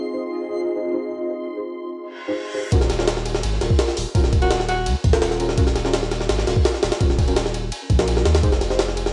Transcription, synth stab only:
0.13 0.22 D#4 medium
0.13 0.22 G4 medium
0.13 0.22 G#4 medium
0.13 0.22 C5 medium
0.76 0.81 D#4 medium
0.76 0.81 G4 medium
0.76 0.81 G#4 medium
0.76 0.81 C5 medium
0.94 0.99 D#4 medium
0.94 0.99 G4 medium
0.94 0.99 G#4 medium
0.94 0.99 C5 medium
1.29 1.35 D#4 medium
1.29 1.35 G4 medium
1.29 1.35 G#4 medium
1.29 1.35 C5 medium
1.56 1.65 D#4 medium
1.56 1.65 G4 medium
1.56 1.65 G#4 medium
1.56 1.65 C5 medium
2.28 2.52 D#4 loud
2.28 2.52 G4 medium
2.28 2.52 G#4 medium
2.28 2.52 C5 loud
2.54 2.64 D#4 medium
2.54 2.64 G4 medium
2.54 2.64 G#4 medium
2.54 2.64 C5 loud
2.72 2.78 C#4 loud
2.72 2.78 F4 medium
2.72 2.78 F#4 medium
2.72 2.78 A#4 loud
2.99 3.08 C#4 medium
2.99 3.08 F4 medium
2.99 3.08 F#4 medium
2.99 3.08 A#4 loud
3.61 3.67 C#4 medium
3.61 3.67 F4 medium
3.61 3.67 F#4 medium
3.61 3.67 A#4 medium
3.79 3.85 C#4 medium
3.79 3.85 F4 medium
3.79 3.85 F#4 medium
3.79 3.85 A#4 medium
4.15 4.21 C#4 medium
4.15 4.21 F4 medium
4.15 4.21 F#4 medium
4.15 4.21 A#4 medium
4.42 4.51 C#4 medium
4.42 4.51 F4 medium
4.42 4.51 F#4 medium
4.42 4.51 A#4 loud
5.13 5.38 C#4 loud
5.13 5.38 F4 medium
5.13 5.38 F#4 medium
5.13 5.38 A#4 loud
5.40 5.49 C#4 loud
5.40 5.49 F4 medium
5.40 5.49 F#4 medium
5.40 5.49 A#4 loud
5.58 5.64 C#4 loud
5.58 5.64 F4 medium
5.58 5.64 F#4 medium
5.58 5.64 A#4 loud
5.85 5.94 C#4 medium
5.85 5.94 F4 medium
5.85 5.94 F#4 medium
5.85 5.94 A#4 medium
6.47 6.53 C#4 medium
6.47 6.53 F4 medium
6.47 6.53 F#4 medium
6.47 6.53 A#4 medium
6.65 6.71 C#4 medium
6.65 6.71 F4 medium
6.65 6.71 F#4 medium
6.65 6.71 A#4 loud
7.01 7.06 C#4 medium
7.01 7.07 F4 medium
7.01 7.06 F#4 medium
7.01 7.06 A#4 medium
7.28 7.37 C#4 medium
7.28 7.36 F4 medium
7.28 7.37 F#4 medium
7.28 7.37 A#4 medium
7.99 8.08 C#4 medium
7.99 8.08 F4 medium
7.99 8.08 F#4 medium
7.99 8.08 A#4 loud
8.17 8.22 C#4 medium
8.17 8.22 F4 medium
8.17 8.22 F#4 medium
8.17 8.22 A#4 medium
8.43 8.49 D#4 loud
8.43 8.49 G4 medium
8.43 8.49 G#4 medium
8.43 8.49 C5 loud
8.70 8.79 D#4 medium
8.70 8.79 G4 medium
8.70 8.79 G#4 medium
8.70 8.79 C5 medium

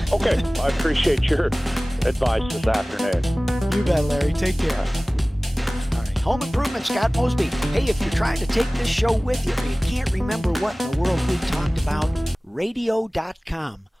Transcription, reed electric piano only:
0.20 0.28 G3 medium
0.31 0.44 E3 medium
0.44 0.55 E4 medium
1.04 1.10 E3 medium
1.77 1.87 B3 medium
2.01 2.07 E3 medium
2.39 2.49 B3 medium
2.50 2.60 E3 medium
2.64 2.69 A3 medium
2.99 3.05 B3 loud
3.24 3.36 E3 medium
3.37 3.47 B3 medium
3.48 3.57 B3 loud
3.61 3.69 G3 loud
3.72 3.85 B3 medium
3.86 3.94 D3 loud
3.96 4.06 D3 medium
4.10 4.15 B3 medium
4.21 4.34 E3 medium
4.34 4.45 E4 medium
4.94 5.00 E3 medium
5.68 5.77 B3 medium
5.92 5.98 E3 medium
6.30 6.40 B3 medium
6.41 6.50 E3 medium
6.54 6.59 A3 medium
6.90 6.95 B3 loud
7.15 7.27 E3 medium
7.28 7.38 B3 medium
7.39 7.48 E3 medium
7.63 7.75 D3 loud
7.77 7.84 E3 medium
8.01 8.08 G3 medium
8.12 8.24 E3 medium
8.25 8.36 E4 medium
8.85 8.91 E3 medium
9.58 9.67 B3 medium
9.82 9.88 E3 medium
10.20 10.30 B3 medium
10.31 10.40 E3 medium
10.44 10.49 A3 medium
10.80 10.86 B3 loud
11.04 11.17 E3 medium
11.18 11.28 B3 medium
11.28 11.38 E3 medium
11.53 11.65 D3 loud
11.66 11.74 E3 medium
11.90 11.98 G3 medium
12.02 12.15 E3 medium
12.15 12.26 E4 medium

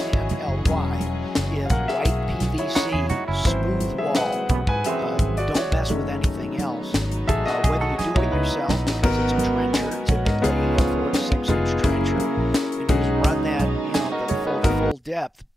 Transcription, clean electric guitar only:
2.75 2.92 D#4 medium
2.75 2.92 F#4 medium
2.93 3.09 E4 medium
2.93 3.09 G#4 medium
3.10 3.27 D#4 medium
3.10 3.26 F#4 medium
3.28 3.61 C#4 medium
3.28 3.61 E4 medium
7.29 7.62 F#4 soft
7.29 7.62 A4 medium
7.64 7.81 G#4 medium
7.81 7.98 F#4 medium
7.81 7.98 A4 medium
7.98 8.15 G#4 medium
8.16 9.00 B3 medium
8.16 9.00 D#4 medium
13.94 14.11 G#4 medium
14.12 14.46 D#4 medium
14.12 14.45 F#4 medium
14.47 14.81 B3 medium
14.47 14.80 D#4 medium

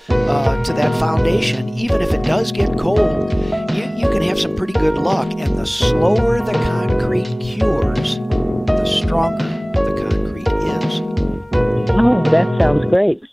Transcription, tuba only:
0.11 0.38 G#1 loud
1.17 1.45 F#1 medium
1.90 2.17 G#1 medium
2.60 2.88 F1 medium
2.97 3.24 F#1 loud
3.33 3.49 F#1 medium
3.90 3.95 G#1 soft
4.03 4.58 G#1 loud
4.75 5.03 G#1 medium
5.46 5.63 F#1 medium
5.82 6.10 G#1 medium
6.89 7.17 F#1 medium
7.61 7.88 G#1 medium
8.32 8.59 F1 loud
8.68 8.96 F#1 loud
9.04 9.20 F#1 medium
9.61 9.67 G#1 soft
9.75 10.30 G#1 medium
10.47 10.74 G#1 medium
11.18 11.34 F#1 medium
11.54 11.81 G#1 medium
12.60 12.88 F#1 medium

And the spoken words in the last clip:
uh, to that foundation, even if it does get cold, you, you can have some pretty good luck. And the slower the concrete cures, the stronger the concrete is. Oh, that sounds great.